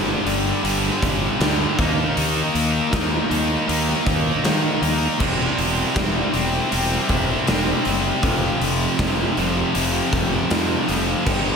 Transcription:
Already playing: G1 G2 D3 G3
0.25 G1 G2 D3 G3, open hi-hat
0.63 G1 G2 D3 G3, open hi-hat
0.85 snare
1.02 G1, kick, open hi-hat
1.40 D2 G2 D3 G3, snare, open hi-hat
1.78 D#2 D#3 A#3 D#4, kick, open hi-hat
2.16 D#2 D#3 A#3 D#4, open hi-hat
2.55 D#2, open hi-hat
2.92 D#2 D#3 A#3 D#4, kick, snare, open hi-hat
3.29 D#2 D#3 A#3 D#4, open hi-hat
3.68 D#2 D#3 A#3 D#4, open hi-hat
3.89 snare
4.05 D#2 D#3 A#3 D#4, kick, open hi-hat
4.44 D#3 A#3 D#4, snare, open hi-hat
4.82 D#2 D#3 A#3 D#4, open hi-hat
5.19 E1 C3 G3 C4, kick, crash
5.58 E1, open hi-hat
5.95 E1 C3 G3 C4, kick, snare, open hi-hat
6.32 E1 C3 G3 C4, open hi-hat
6.70 E1 C3 G3 C4, open hi-hat
6.91 snare
7.09 E1, kick, open hi-hat
7.47 E1 C3 G3 C4, snare, open hi-hat
7.84 F#1 C3 G3 C4, open hi-hat
8.22 F1 F2 C3 F3, kick, open hi-hat
8.61 F1, open hi-hat
8.98 F1 F2 C3 F3, kick, snare, open hi-hat
9.36 F1 F2 C3 F3, open hi-hat
9.74 F1 F2 C3 F3, open hi-hat
10.13 F1, kick, open hi-hat
10.50 F2 C3 F3, snare, open hi-hat
10.87 F1 F2 C3 F3, open hi-hat
11.25 G1 G2 D3 G3, kick, crash

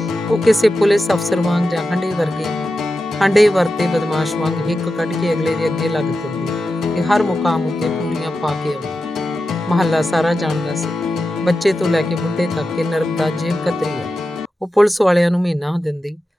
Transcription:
0.08 A2 E3 A3 C#4 E4
0.28 A3 C#4 E4
0.42 A2 E3 A3 C#4 E4
0.62 A3 C#4 E4
0.75 E3 A3 C#4 E4
0.95 A3 C#4 E4
1.10 A2 E3 A3 C#4 E4
1.29 A3 C#4 E4
1.43 D3 A3 D4 F#4
1.63 A3 D4 F#4
1.76 D3 A3 D4 F#4
1.96 A3 D4 F#4
2.10 D3 A3 D4 F#4
2.31 A3 D4 F#4
2.44 D3 A3 D4 F#4
2.64 A3 D4 F#4
2.77 D3 A3 D4 F#4
2.97 A3 D4 F#4
3.11 D3 A3 D4 F#4
3.31 A3 D4 F#4
3.45 D3 A3 D4 F#4
3.66 A3 D4 F#4
3.78 D3 A3 D4 F#4
3.98 A3 D4 F#4
4.12 A2 E3 A3 C#4 E4
4.32 A3 C#4 E4
4.45 A2 E3 A3 C#4 E4
4.65 A3 C#4 E4
4.78 E3 A3 C#4 E4
4.98 A3 C#4 E4
5.12 A2 E3 A3 C#4 E4
5.31 A3 C#4 E4
5.46 A2 E3 A3 C#4 E4
5.65 A3 C#4 E4
5.78 A2 E3 A3 C#4 E4
5.99 A3 C#4 E4
6.12 E3 A3 C#4 E4
6.33 A3 C#4 E4
6.46 A2 E3 A3 C#4 E4
6.67 A3 C#4 E4
6.82 E2 B2 E3 G#3 B3 E4
7.01 E3 G#3 B3 E4
7.15 E2 B2 E3 G#3 B3 E4
7.35 E3 G#3 B3 E4
7.48 E3 G#3 B3 E4
7.68 E3 G#3 B3 E4
7.81 E2 B2 E3 G#3 B3 E4
8.00 E3 G#3 B3 E4
8.15 D3 A3 D4 F#4
8.34 A3 D4 F#4
8.48 D3 A3 D4 F#4
8.67 A3 D4 F#4
8.82 D3 A3 D4 F#4
9.01 A3 D4 F#4
9.15 D3 A3 D4 F#4
9.35 A3 D4 F#4
9.48 A2 E3 A3 C#4 E4
9.69 A3 C#4 E4
9.82 A2 E3 A3 C#4 E4
10.03 A3 C#4 E4
10.16 E3 A3 C#4 E4
10.36 A3 C#4 E4
10.50 A2 E3 A3 C#4 E4
10.69 A3 C#4 E4
10.82 A2 E3 A3 C#4 E4
11.02 A3 C#4 E4
11.16 A2 E3 A3 C#4 E4
11.36 A3 C#4 E4
11.49 E3 A3 C#4 E4
11.70 A3 C#4 E4
11.83 A2 E3 A3 C#4 E4
12.03 A3 C#4 E4
12.17 A2 E3 A3 C#4 E4
12.36 A3 C#4 E4
12.50 A2 E3 A3 C#4 E4
12.69 A3 C#4 E4
12.83 E3 A3 C#4 E4
13.03 A3 C#4 E4
13.17 A2 E3 A3 C#4 E4
13.37 A3 C#4 E4
13.50 D3 A3 D4 F#4
13.69 A3 D4 F#4
13.83 D3 A3 D4 F#4
14.02 A3 D4 F#4
14.16 D3 A3 D4 F#4
14.36 A3 D4 F#4

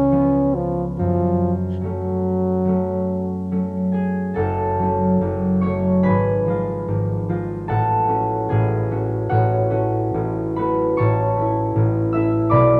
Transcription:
Already playing: C#2 C#4
0.11 F3 B3 C#4
0.55 F3
0.98 F#2 F3
1.81 F#3 A3
1.86 C#4
2.65 F#3 A3 C#4
3.51 F#3 A3 C#4
3.92 G#4 G#5
4.34 F#1 F#2 A4 F#5 A5
4.79 F#3 A3 C#4
5.21 F#1 F#2
5.61 F#3 A3 C#5 C#6
5.65 C#4
6.03 G#1 G#2 B4 G#5 B5
6.46 F3 G#3
6.50 F4
6.88 G#1 G#2
7.29 F3 G#3 F4
7.68 A1 A2 A4 F#5 A5
8.07 A3 C#4 F#4
8.49 A1 A2 G#4 G#5
8.91 A3 C#4 F#4
9.29 A1 A2 F#4 C#5 F#5
9.70 A3 C#4 F#4
10.14 A1 A2
10.56 A3 C#4 F#4 B4 B5
10.97 A1 A2 C#5 A5 C#6
11.36 A3 C#4
11.41 E4
11.76 A1 A2
12.13 A3 C#4 E4 E5 E6
12.50 B1 B2 D5 B5 D6

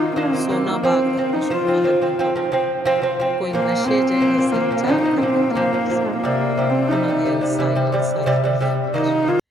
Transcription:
Already playing: D#4
0.16 D#3 A#3 C4
0.33 D#3 A#3
0.50 D#3 A#3
0.67 A#3
0.83 F3 C4
1.17 F3 C4
1.33 D#4
1.50 F3 C4 F4
1.67 F3 C4
1.84 F3 C4
2.02 F3 C4
2.19 F3 C4
2.36 F3 C4
2.52 F3 C4
2.85 F3 C4
3.02 F3 C4
3.20 F3 C4
3.52 A#2 F3 A#3
3.85 A#2 F3 C4
4.21 A#2 F3
4.38 A#2 F3
4.52 A#2 F3 A#3
4.71 A#2 F3
4.84 A#2 D#4
4.89 F3
5.01 A#2 D#4
5.06 F3
5.18 C4
5.22 A#2 F3
5.51 A#3
5.55 A#2 F3
5.73 A#2 F3
5.90 A#2 F3
6.00 G#3
6.17 A#3
6.24 C3 G3
6.57 C3 G3
6.70 C4
6.88 C3 G3 D#4
7.08 C3 G3
7.25 C3 G3
7.41 C3 G3
7.59 C3 G3
7.75 C3 G3
7.92 C3 G3
8.26 C3 G3
8.44 C3 G3
8.60 C3 G3
8.94 D#3 A#3 D#4
9.28 D#3 A#3 F4

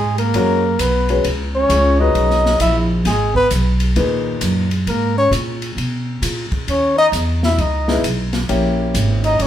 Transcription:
Already playing: G#2 G#3 G#4
0.18 A#3 A#4, ride
0.34 F#2 G#3 C#4 F#4 A#4, ride
0.79 B1 B3 B4, hi-hat pedal, ride
1.09 G#3 C#4 F#4 B4, ride
1.24 C#2, ride
1.55 C#4 C#5
1.69 C#2, hi-hat pedal, ride
1.99 G#3 C#4 D#4 F#4 B4 D#5
2.15 B1, ride
2.30 snare
2.46 snare
2.60 A#1 E4 E5, hi-hat pedal, ride
3.04 G#1 G#3 G#4, snare, ride
3.34 B3 B4, kick
3.50 B1, hi-hat pedal, ride
3.80 ride
3.96 D#2 A#2 D#4 G#4 B4, ride
4.41 F#2, hi-hat pedal, ride
4.71 ride
4.87 G#2 A#3 A#4, ride
5.17 C#4 C#5
5.31 A#2, hi-hat pedal, ride
5.62 ride
5.77 B2, ride
6.22 A#2, hi-hat pedal, ride
6.51 muted upright bass stroke, kick, ride
6.68 D#2 C#4 C#5, ride
6.97 D#4 D#5
7.12 E2, hi-hat pedal, ride
7.43 E4 E5, snare
7.58 C#2 D#4 D#5, ride
7.88 G#3 B3 D#4 E4, snare
8.03 B1, hi-hat pedal, ride
8.33 snare, ride
8.49 A#1 A#3 C#4 E4 G4, ride
8.94 G#1, hi-hat pedal, ride
9.24 D#4 D#5, ride
9.39 G1 C#4 C#5, ride

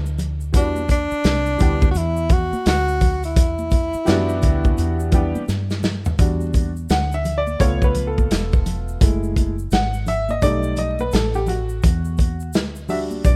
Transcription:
Already playing: D2
0.06 shaker
0.19 closed hi-hat, low conga, shaker
0.40 shaker
0.52 E2 E3 G3 B3 D4 F#4, kick, closed hi-hat, shaker
0.76 high conga, shaker
0.89 D4, kick, closed hi-hat, high conga, shaker
1.11 muted fretless electric bass stroke, shaker
1.24 C2, snare, closed hi-hat, shaker
1.46 shaker
1.58 D2 E3 G3 B3 D4 G4, kick, closed hi-hat, low conga, shaker
1.82 kick, high conga, shaker
1.91 E2 F#4, shaker
1.96 E4, closed hi-hat
2.16 shaker
2.29 F#4, kick, closed hi-hat, low conga, shaker
2.52 muted fretless electric bass stroke, high conga, shaker
2.66 D2 F#4, snare, closed hi-hat, shaker
2.88 shaker
3.01 kick, closed hi-hat, low conga, shaker
3.23 E4, closed hi-hat, shaker
3.36 E2, kick, closed hi-hat, shaker
3.59 high conga, shaker
3.71 kick, closed hi-hat, high conga, shaker
3.93 muted fretless electric bass stroke, shaker
4.05 F#2 E3 B3 D4 F#4 G4, snare, closed hi-hat, shaker
4.29 shaker
4.42 D2, kick, closed hi-hat, low conga, shaker
4.64 kick, high conga, shaker
4.78 E2, closed hi-hat, shaker
5.00 shaker
5.11 E3 G3 B3 D4 G4, kick, closed hi-hat, low conga, shaker
5.35 muted fretless electric bass stroke, high conga, shaker
5.48 G2, snare, shaker
5.70 snare, shaker
5.83 snare, low conga, shaker
6.05 floor tom, shaker
6.19 E2 G3 D4 F#4, kick, closed hi-hat, shaker
6.41 shaker
6.54 kick, closed hi-hat, high conga, shaker
6.76 shaker
6.89 D2 F#5, snare, closed hi-hat, shaker
7.12 E5, shaker
7.25 closed hi-hat, low conga, shaker
7.38 D5
7.47 high conga, shaker
7.59 C#2 A3 B3 F4 C#5, kick, closed hi-hat, shaker
7.82 B4, kick, shaker
7.95 closed hi-hat, low conga, shaker
8.07 A4
8.18 kick, high conga, shaker
8.31 E1, snare, closed hi-hat, shaker
8.53 kick, shaker
8.66 closed hi-hat, low conga, shaker
8.88 shaker
9.01 F#1 G#3 A3 E4, kick, closed hi-hat, shaker
9.24 shaker
9.36 kick, closed hi-hat, high conga, shaker
9.58 shaker
9.71 G#1 F#5, snare, closed hi-hat, shaker
9.93 shaker
10.06 E5, closed hi-hat, low conga, shaker
10.29 D#5, high conga, shaker
10.42 B1 G3 A3 D#4 D5, kick, closed hi-hat, shaker
10.63 shaker
10.76 D#5, closed hi-hat, low conga, shaker
10.99 B4, high conga, shaker
11.12 A1 A4, snare, closed hi-hat, shaker
11.34 G4, shaker
11.47 F#4, closed hi-hat, low conga, shaker
11.69 shaker
11.82 E2, kick, closed hi-hat, shaker
12.05 shaker
12.18 kick, closed hi-hat, high conga, shaker
12.40 shaker
12.53 D2, snare, closed hi-hat, shaker
12.75 shaker
12.89 G3 D4 F#4 E5, open hi-hat, low conga, shaker
13.11 high conga, shaker
13.24 B1 D5, kick, closed hi-hat, shaker

